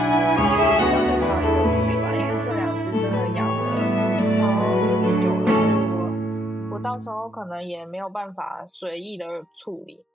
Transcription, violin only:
0.00 0.40 G#5 loud
0.38 0.58 C#5 loud
0.58 0.81 E5 loud
0.79 1.21 F#5 loud
1.21 1.29 B4 loud
1.43 1.66 A4 loud
1.64 2.08 B4 loud
2.07 2.51 A4 medium
2.93 3.12 A4 loud
3.13 3.21 B4 loud
3.35 3.78 C#5 medium
3.77 4.20 E5 loud
4.18 4.59 D5 loud
4.59 5.05 B4 loud
5.03 5.46 A4 medium
5.47 5.71 A4 loud

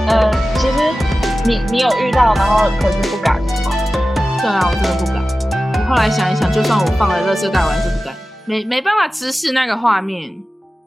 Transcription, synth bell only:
0.32 0.54 E5 medium
0.32 0.54 E6 loud
0.55 0.77 C5 medium
0.55 0.76 C6 medium
0.78 1.20 B5 medium
0.78 1.21 B6 medium
1.23 1.87 G5 medium
1.23 1.87 G6 medium
1.91 2.12 B5 medium
1.91 2.12 B6 medium
2.13 2.34 A5 loud
2.13 2.35 A6 medium
2.36 2.57 G5 medium
2.36 2.57 G6 medium
2.58 3.67 B5 medium
2.58 3.67 B6 medium
3.71 3.92 A5 medium
3.71 3.93 A6 medium
3.94 4.15 C5 medium
3.94 4.15 C6 loud
4.16 4.37 A5 medium
4.16 4.38 A6 medium
4.39 4.81 G5 medium
4.39 4.82 G6 medium
4.84 5.48 E5 medium
4.84 5.48 E6 medium
5.52 5.73 G5 medium
5.52 5.73 G6 medium
5.74 5.95 F#5 loud
5.74 5.95 F#6 medium
5.97 6.18 E5 medium
5.97 6.18 E6 medium
6.19 7.05 F#5 medium
6.19 7.06 F#6 medium
7.10 7.31 A5 medium
7.10 7.31 A6 medium
7.55 7.76 G6 medium

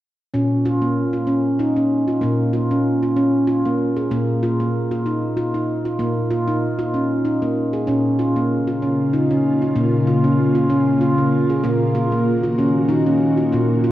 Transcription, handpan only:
0.33 2.19 A#2 medium
0.33 0.65 C#4 medium
0.65 0.83 F4 medium
0.82 1.14 A#3 medium
1.13 1.28 F4 medium
1.27 1.59 C#4 medium
1.59 1.77 D#4 medium
1.76 2.08 C#4 medium
2.08 2.22 F4 medium
2.21 4.08 A#2 medium
2.21 2.54 A#3 medium
2.53 2.71 F4 medium
2.71 3.03 C#4 medium
3.03 3.17 F4 medium
3.17 3.48 C#4 medium
3.47 3.65 F4 medium
3.65 3.97 A#3 medium
3.97 4.11 G#4 medium
4.11 5.96 A#2 medium
4.11 4.43 A#3 medium
4.43 4.60 F4 medium
4.60 4.91 A#3 medium
4.91 5.06 F4 medium
5.06 5.37 D#4 medium
5.37 5.54 F4 medium
5.54 5.86 D#4 medium
5.85 6.00 F4 medium
5.99 7.84 A#2 medium
5.99 6.31 A#3 medium
6.31 6.48 F4 medium
6.48 6.79 D#4 medium
6.79 6.94 F4 medium
6.94 7.25 C#4 medium
7.25 7.42 D#4 medium
7.42 7.74 A#3 medium
7.73 7.88 G#4 medium
7.87 9.73 A#2 medium
7.87 8.19 C#4 medium
8.19 8.36 F4 medium
8.36 8.68 A#3 medium
8.67 8.82 F4 medium
8.82 9.14 C#4 medium
9.13 9.31 D#4 medium
9.31 9.62 C#4 medium
9.62 9.76 F4 medium
9.76 11.60 A#2 medium
9.76 10.08 A#3 medium
10.07 10.25 F4 medium
10.24 10.56 C#4 medium
10.55 10.70 F4 medium
10.70 11.02 C#4 medium
11.01 11.18 F4 medium
11.18 11.50 A#3 medium
11.50 11.64 G#4 medium
11.64 13.49 A#2 medium
11.64 11.96 A#3 medium
11.95 12.12 F4 medium
12.12 12.44 A#3 medium
12.44 12.58 F4 medium
12.59 12.90 C#4 medium
12.89 13.06 D#4 medium
13.07 13.38 C#4 medium
13.38 13.52 F4 medium
13.53 13.91 A#2 medium
13.53 13.84 A#3 medium
13.84 13.91 F4 medium

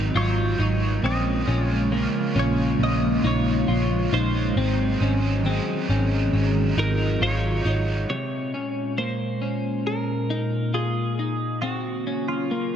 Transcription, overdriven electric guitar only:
0.00 0.15 F#3 soft
0.00 0.16 C4 medium
0.00 0.15 D#4 medium
0.14 0.59 D#3 medium
0.14 0.60 F#3 medium
0.20 0.58 D#4 medium
0.59 1.04 D#4 medium
0.65 1.04 F#3 soft
1.02 1.47 A#2 medium
1.02 1.48 F3 medium
1.02 1.48 G#3 medium
1.02 1.48 C#4 medium
1.06 1.45 F4 medium
1.46 1.93 C#4 soft
1.46 1.91 F4 medium
1.52 1.91 G#3 soft
1.90 2.35 F3 medium
1.90 2.36 G#3 medium
1.90 2.37 C#4 medium
1.95 2.34 F4 medium
2.35 2.81 C#4 medium
2.35 2.80 F4 medium
2.41 2.80 G#3 soft
2.79 3.24 A#2 medium
2.79 3.24 F3 medium
2.79 3.25 G#3 medium
2.79 3.25 C#4 medium
2.83 3.21 F4 loud
3.22 3.68 C#4 medium
3.22 3.67 F4 medium
3.28 3.67 G#3 soft
3.66 4.11 F3 medium
3.66 4.12 G#3 medium
3.66 4.12 C#4 medium
3.72 4.09 F4 medium
4.10 4.57 C#4 medium
4.10 4.55 F4 medium
4.16 4.58 G#3 soft
4.56 5.01 G#2 medium
4.56 5.01 D#3 medium
4.56 5.02 F#3 medium
4.56 5.02 C4 medium
4.56 4.99 D#4 medium
5.00 5.46 C4 soft
5.00 5.44 D#4 medium
5.05 5.45 F#3 soft
5.43 5.88 D#3 medium
5.43 5.89 F#3 medium
5.43 5.90 C4 medium
5.49 5.88 D#4 medium
5.89 6.34 C4 medium
5.89 6.33 D#4 medium
5.95 6.34 F#3 soft
6.33 6.77 G#2 loud
6.33 6.78 D#3 medium
6.33 6.78 F#3 loud
6.33 6.78 C4 loud
6.37 6.75 D#4 loud
6.76 7.22 C4 medium
6.76 7.21 D#4 medium
6.82 7.21 F#3 soft
7.19 7.64 D#3 medium
7.19 7.66 F#3 medium
7.26 7.63 D#4 medium
7.64 8.09 D#4 medium
7.70 8.12 F#3 soft

